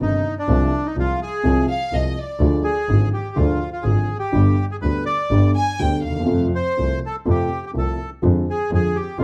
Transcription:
0.00 G1 G2 C3 D#3 G3 D4 D#4
0.39 D4
0.48 C2 C3 F3 G#3 F4
0.86 D#4
0.96 C2 C3 F3 G#3 F4
1.22 G#4
1.43 C2 C3 F3 G#3 F4
1.69 F5
1.92 C2 C3 F3 G#3 F4 D#5
2.18 D5
2.40 D2 D3 F3 G#3 F4
2.64 G#4
2.89 G#1 G#2 D3 F3 G#3 F4
3.13 G4
3.36 D2 D3 F3 G#3 F4
3.73 F4
3.83 G#1 G#2 D3 F3 G#3 F4 G#4
4.19 G4
4.32 G1 G2 D3 G3 B3 G4
4.71 G#4
4.82 D2 D3 G3 B3 G4 B4
5.06 D5
5.30 G1 G2 D3 G3 B3 G4
5.56 G#5
5.79 D2 D3 G3 B3 G4 G5
6.04 D#2 F5
6.09 D2
6.15 D#2
6.20 E2
6.25 F2 C3 F3 A3 F4
6.30 F2
6.55 C5
6.77 C2 C3 F3 A3 F4
7.06 A4
7.25 F2 C3 F3 A3 F4
7.30 G4
7.66 G4
7.73 C2 C3 F3 A3 F4
7.78 A4
8.22 F2 D3 F3 G#3 F4
8.50 G#4
8.71 F2 D3 F3 G#3 F4
8.75 G#4
8.96 G4
9.19 F2 D3 F3 G#3 F4

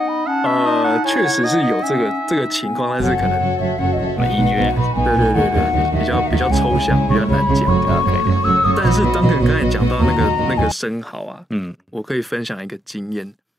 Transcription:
Already playing: D#4 D#5
0.08 B5
0.27 C#4 F#5 A5
0.46 E5
0.65 D#4 D#5
0.84 F#5
1.03 E4 C#5 G#5
1.24 F#5
1.43 D#4 D#5 F#5
1.63 D#5
1.82 C#4 E5 G#5
2.22 D#4
2.62 B3 G#5
3.01 F#1 F#2 F#4 A4 C#5 F#5
3.20 F#1 F#2 F#4 A4 C#5
3.40 F#1 F#2 F#4 A4 C#5
3.59 F#1 F#2 F#4 A4 C#5 E5
3.78 F#1 F#2 F#4 A4 C#5 F#5
3.93 D#5
3.99 F#1 F#2 F#4 A4 C#5
4.05 E5
4.17 B1 B2 D#4 F#4 B4 F#5
4.38 B1 B2 D#4 F#4 B4
4.57 B1 B2 D#4 F#4 B4
4.76 B1 B2 D#4 F#4 B4 B5
4.95 B1 B2 D#4 F#4 B4 G#5
5.15 B1 B2 D#4 F#4 B4
5.34 D#2 D#3 D#4 F#4 A#4 F#5
5.54 D#2 D#3 D#4 F#4 A#4
5.74 D#2 D#3 D#4 F#4 A#4
5.93 D#2 D#3 D#4 F#4 A#4 E5
6.11 D#2 D#3 D#4 F#4 A#4 F#5
6.27 E5
6.31 D#2 D#3 D#4 F#4 A#4
6.39 F#5
6.51 C#2 C#3 G#3 E4 C#5 G#5
6.71 C#2 C#3 G#3 E4 C#5
6.90 C#2 C#3 G#3 E4 C#5
7.09 C#2 C#3 G#3 E4 C#5 C#6
7.28 C#2 C#3 G#3 E4 C#5 B5
7.48 C#2 C#3 G#3 E4 C#5
7.67 F#1 F#2 A3 F#4 C#5 C#6
7.87 F#1 F#2 A3 F#4 C#5
8.06 F#1 F#2 A3 F#4 C#5
8.25 F#1 F#2 A3 F#4 C#5
8.44 F#1 F#2 A3 F#4 C#5 E6
8.63 F#1 F#2 A3 F#4 C#5 D#6
8.74 C#6
8.82 B1 B2 F#3 F#4 D#5 B5
9.02 B1 B2 F#3 F#4 D#5
9.21 B1 B2 F#3 F#4 D#5
9.40 B1 B2 F#3 F#4 D#5
9.60 B1 B2 F#3 F#4 D#5
9.79 B1 B2 F#3 F#4 D#5
9.99 D#2 F#3 F#4 D#5 A#5
10.18 D#2 F#3 F#4 D#5
10.38 D#2 F#3 F#4 D#5
10.57 D#2 F#3 F#4 D#5 G#5

